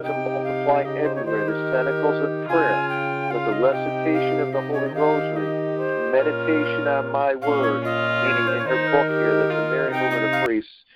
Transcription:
0.03 0.86 C3 medium
0.03 0.83 D#4 medium
0.03 0.84 G4 medium
0.03 0.44 G5 medium
0.44 0.86 F5 medium
0.85 1.25 C#3 medium
0.85 1.25 D#4 medium
0.85 1.25 G4 medium
0.85 1.03 D#5 medium
1.03 1.15 C5 medium
1.16 1.25 C#5 medium
1.25 2.46 D#3 medium
1.25 2.47 D#4 medium
1.25 2.47 G4 medium
1.25 1.50 C5 medium
1.48 2.26 A#4 medium
2.48 3.67 C#3 medium
2.48 3.26 F4 medium
2.48 3.27 F4 medium
2.48 2.89 G#5 medium
2.89 3.32 G5 medium
3.30 3.70 F4 medium
3.30 3.73 F4 medium
3.30 3.54 F5 medium
3.52 3.65 D#5 medium
3.64 3.72 F5 medium
3.71 4.95 C3 medium
3.71 4.37 D#4 medium
3.71 4.52 G4 medium
3.71 4.12 G5 medium
4.13 4.54 F5 medium
4.53 4.94 D#4 medium
4.53 4.93 G4 medium
4.53 4.73 D#5 medium
4.74 4.88 C#5 medium
4.86 4.95 D#5 medium
4.93 6.00 D#3 medium
4.93 5.34 D#4 medium
4.93 5.35 G4 medium
4.93 5.38 F5 medium
5.35 6.21 D#4 medium
5.35 6.20 G4 medium
5.35 5.77 D#5 medium
5.78 6.20 C5 medium
6.17 7.20 A#2 medium
6.17 7.23 C#4 medium
6.17 7.23 F4 medium
6.17 7.12 A#4 medium
7.42 8.62 A#2 medium
7.42 7.81 C#4 medium
7.42 8.21 C#4 medium
7.42 7.62 F5 medium
7.63 7.69 C#5 loud
7.84 8.65 F4 medium
7.84 8.29 D#5 medium
8.26 8.68 C#4 medium
8.26 8.49 C#5 loud
8.47 8.57 C5 medium
8.59 8.68 C#5 medium
8.66 9.87 D#3 medium
8.66 9.90 D#4 medium
8.66 9.07 D#4 medium
8.66 8.89 C5 loud
8.87 9.90 A#4 loud
9.10 9.52 G4 medium
9.50 9.90 F4 medium
9.89 10.46 C3 medium
9.89 10.46 D#4 medium
9.89 10.10 G5 loud
10.11 10.17 D#5 loud
10.33 10.46 F5 loud

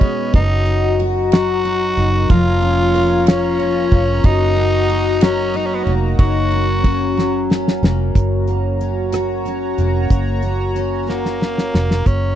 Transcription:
0.00 0.32 F1 medium
0.00 0.34 B2 medium
0.00 0.41 G#3 medium
0.00 0.41 B3 medium
0.00 0.35 C#4 medium
0.00 0.41 D#4 medium
0.00 0.41 F#4 medium
0.00 0.32 G#4 medium
0.00 2.26 D#5 medium
0.00 0.32 B5 loud
0.00 kick medium
0.00 ride soft
0.33 1.94 F#1 medium
0.33 2.30 F#2 medium
0.33 1.02 D#4 loud
0.33 2.28 F#4 medium
0.33 1.94 F#4 loud
0.33 2.28 A#5 medium
0.33 kick loud
0.33 ride medium
0.66 1.63 D#4 medium
0.66 ride soft
0.99 2.36 F#4 medium
0.99 ride soft
1.32 2.29 F#3 medium
1.32 2.32 F#4 loud
1.32 snare loud
1.32 ride medium
1.65 2.36 D#4 medium
1.65 ride soft
1.97 2.28 F#1 medium
1.97 3.26 A#3 medium
1.97 2.30 D#4 medium
1.97 ride soft
2.30 3.88 F1 loud
2.30 4.24 F3 medium
2.30 4.22 F4 medium
2.30 3.27 F4 loud
2.30 4.25 F4 loud
2.30 4.23 C#5 medium
2.30 8.11 A#5 medium
2.30 kick loud
2.30 ride medium
2.62 3.59 C#4 medium
2.62 ride soft
2.94 4.89 A#4 medium
2.94 ride soft
3.26 3.91 A#3 medium
3.26 4.27 C#4 medium
3.26 snare loud
3.26 ride medium
3.59 4.56 C#4 medium
3.59 ride soft
3.91 4.23 F1 medium
3.91 5.86 A#3 medium
3.91 kick medium
3.91 ride soft
4.23 5.82 F#1 loud
4.23 5.24 D#4 loud
4.23 8.11 F#4 medium
4.23 5.93 F#4 loud
4.23 6.16 D#5 medium
4.23 kick loud
4.23 ride medium
4.56 5.53 D#4 medium
4.56 ride soft
4.89 6.83 F#4 medium
4.89 ride soft
5.21 7.17 F#3 medium
5.21 5.58 C#4 medium
5.21 snare loud
5.21 ride medium
5.54 6.25 D#4 medium
5.54 5.68 D#4 medium
5.54 ride soft
5.66 5.76 C#4 medium
5.74 5.85 B3 medium
5.83 6.17 F1 medium
5.83 7.83 A#3 medium
5.83 5.92 C#4 medium
5.83 ride soft
6.19 7.79 F#1 medium
6.19 6.73 D#4 medium
6.19 7.46 F#4 loud
6.19 8.13 C#5 medium
6.19 kick loud
6.19 ride medium
6.51 7.50 C#4 medium
6.51 ride soft
6.78 6.85 C4 medium
6.84 7.83 C#4 medium
6.84 9.12 F#4 medium
6.84 kick medium
6.84 ride soft
7.17 10.67 F#3 medium
7.17 snare medium
7.50 8.81 C#4 medium
7.50 snare medium
7.68 snare medium
7.83 8.13 F1 medium
7.83 8.48 A#3 medium
7.83 snare loud
8.15 9.74 F#1 medium
8.15 12.03 F#4 medium
8.15 12.03 C#5 medium
8.15 12.02 A#5 medium
8.15 kick medium
8.15 closed hi-hat medium
8.47 9.77 A#3 soft
8.47 closed hi-hat soft
8.81 9.45 C#4 soft
8.81 closed hi-hat soft
9.12 11.08 F#4 medium
9.12 cross-stick medium
9.12 closed hi-hat medium
9.45 10.75 C#4 medium
9.45 closed hi-hat soft
9.78 10.09 F1 medium
9.78 10.43 A#3 soft
9.78 closed hi-hat soft
10.10 11.70 F#1 medium
10.10 kick medium
10.10 closed hi-hat medium
10.43 11.73 A#3 medium
10.43 closed hi-hat soft
10.76 11.41 C#4 soft
10.76 closed hi-hat soft
11.08 12.08 A#3 medium
11.08 12.35 F#4 medium
11.08 snare soft
11.26 snare soft
11.41 12.35 C#4 soft
11.41 snare medium
11.58 snare medium
11.74 12.05 F1 medium
11.74 12.35 A#3 soft
11.74 snare medium
11.91 snare medium
12.06 12.35 F#1 medium
12.06 12.35 C#4 medium
12.06 12.35 F#4 medium
12.06 12.35 C#5 medium
12.06 12.35 A#5 medium
12.06 kick medium
12.06 closed hi-hat medium

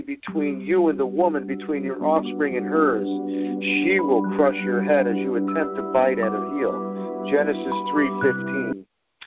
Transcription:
0.27 8.73 G3 medium
0.27 1.01 G3 medium
0.27 8.17 D4 medium
0.27 4.20 F#4 medium
0.27 8.73 B4 medium
0.27 0.74 F#6 medium
0.77 2.25 F#4 medium
1.02 2.49 G3 medium
1.51 2.22 E6 medium
2.01 2.74 B3 medium
2.25 2.99 F#4 medium
2.25 2.72 D6 medium
2.50 3.98 G3 medium
2.76 3.49 B3 medium
3.00 4.49 F#4 medium
3.51 4.99 B3 medium
3.99 4.23 G3 medium
3.99 4.23 B5 medium
4.24 4.97 G3 medium
4.24 8.73 E4 medium
4.24 4.71 F#6 loud
4.73 6.21 F#4 medium
4.98 6.46 G3 medium
5.48 6.19 E6 medium
5.98 6.71 B3 medium
6.23 6.96 F#4 medium
6.23 6.69 D6 medium
6.47 7.95 G3 medium
6.72 7.45 B3 medium
6.97 8.21 F#4 medium
7.46 8.21 B3 medium
7.72 7.95 B5 medium
7.96 8.21 G3 medium
7.96 8.20 D6 medium
8.21 8.73 C3 medium
8.21 8.68 F#6 loud

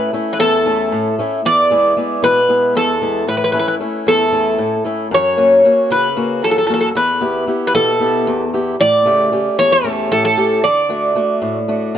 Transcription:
0.00 0.12 A2 medium
0.00 0.12 A3 soft
0.00 0.12 C#4 soft
0.00 0.13 E4 medium
0.00 0.10 B4 medium
0.13 0.55 A3 soft
0.13 0.56 C#4 soft
0.13 0.56 E4 soft
0.33 0.39 B4 medium
0.39 0.90 E2 medium
0.39 1.15 A4 medium
0.66 1.08 A3 soft
0.66 1.08 C#4 soft
0.66 1.08 E4 soft
0.92 1.43 A2 medium
1.19 1.40 A3 soft
1.19 1.40 C#4 soft
1.19 1.40 E4 medium
1.45 1.96 E2 medium
1.45 2.23 D5 loud
1.71 1.96 G#3 soft
1.71 1.96 B3 soft
1.71 1.97 E4 medium
1.97 2.39 G#3 soft
1.97 2.39 B3 soft
1.97 2.40 E4 soft
2.23 2.74 B2 medium
2.23 2.76 B4 medium
2.49 2.91 G#3 soft
2.49 2.91 B3 soft
2.49 2.92 E4 soft
2.75 3.26 E2 medium
2.75 3.28 A4 medium
3.01 3.23 G#3 soft
3.01 3.23 B3 soft
3.01 3.23 E4 soft
3.27 3.79 A2 medium
3.27 3.35 B4 medium
3.37 3.43 B4 medium
3.44 3.51 B4 medium
3.52 3.79 A3 soft
3.52 3.79 C#4 soft
3.52 3.80 E4 medium
3.52 3.58 B4 medium
3.59 3.66 B4 medium
3.68 3.74 B4 medium
3.80 4.22 A3 soft
3.80 4.23 C#4 soft
3.80 4.23 E4 soft
4.07 4.58 E2 medium
4.07 4.82 A4 medium
4.32 4.74 A3 soft
4.32 4.75 C#4 soft
4.32 4.75 E4 soft
4.58 5.10 A2 medium
4.85 5.06 A3 soft
4.85 5.07 C#4 soft
4.85 5.07 E4 soft
5.11 5.63 F#2 medium
5.11 5.91 C#5 loud
5.37 5.63 A#3 soft
5.37 5.64 C#4 soft
5.37 5.64 F#4 medium
5.64 6.06 A#3 soft
5.64 6.07 C#4 soft
5.64 6.07 F#4 soft
5.90 6.42 C#3 medium
5.90 6.44 B4 medium
6.16 6.59 A#3 soft
6.16 6.59 C#4 soft
6.16 6.59 F#4 soft
6.42 6.94 F#2 medium
6.42 6.50 A4 medium
6.51 6.57 A4 medium
6.58 6.65 A4 medium
6.67 6.90 A#3 soft
6.67 6.91 C#4 soft
6.67 6.91 F#4 soft
6.67 6.73 A4 medium
6.74 6.80 A4 medium
6.81 6.88 A4 medium
6.95 7.47 E2 medium
6.95 7.45 B4 medium
7.21 7.46 B3 soft
7.21 7.47 E4 soft
7.21 7.47 G4 medium
7.47 7.90 B3 soft
7.47 7.90 E4 soft
7.47 7.90 G4 soft
7.67 7.74 B4 medium
7.74 8.25 B2 medium
7.74 8.50 A4 medium
8.00 8.42 B3 soft
8.00 8.43 E4 soft
8.00 8.43 G4 medium
8.27 8.78 E2 medium
8.53 8.75 B3 soft
8.53 8.75 E4 soft
8.53 8.75 G4 medium
8.80 9.31 A2 medium
8.80 9.58 D5 loud
9.06 9.48 C#3 soft
9.06 9.31 A3 soft
9.06 9.32 G4 medium
9.32 9.74 A3 soft
9.32 9.74 C#4 soft
9.32 9.75 G4 soft
9.58 10.09 E2 medium
9.58 9.71 C#5 medium
9.72 10.11 A4 medium
9.84 10.27 A3 soft
9.84 10.27 C#4 soft
9.84 10.27 G4 medium
10.11 10.62 A2 medium
10.11 10.24 A4 medium
10.25 10.65 A4 medium
10.37 10.58 A3 soft
10.37 10.58 C#4 soft
10.37 10.59 G4 soft
10.64 11.15 D3 medium
10.64 11.91 D5 medium
10.89 11.14 A3 soft
10.89 11.14 D4 soft
10.89 11.15 F#4 medium
11.15 11.58 A3 soft
11.15 11.58 D4 soft
11.15 11.58 F#4 soft
11.42 11.93 A2 medium
11.68 11.97 A3 soft
11.68 11.97 D4 soft
11.68 11.97 F#4 soft

